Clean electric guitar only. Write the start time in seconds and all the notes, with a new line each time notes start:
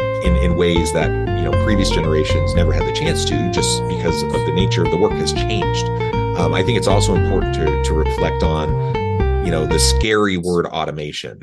0.00 C5
0.24 C5
0.76 A4
1.02 G4
1.27 F4
1.53 C5
1.91 A#4
2.04 C5
2.30 C5
2.81 A4
3.06 G4
3.32 F4
3.57 A#4
3.96 A4
4.08 A#4
4.34 A#4
4.85 A4
5.11 G4
5.36 F4
5.62 A#4
6.00 A4
6.13 A#4
6.39 A#4
6.90 A4
7.16 G4
7.42 F4
7.67 A#4
8.06 A4
8.18 A#4
8.44 A#4
8.95 A4
9.20 G4
9.45 F4
9.71 A#4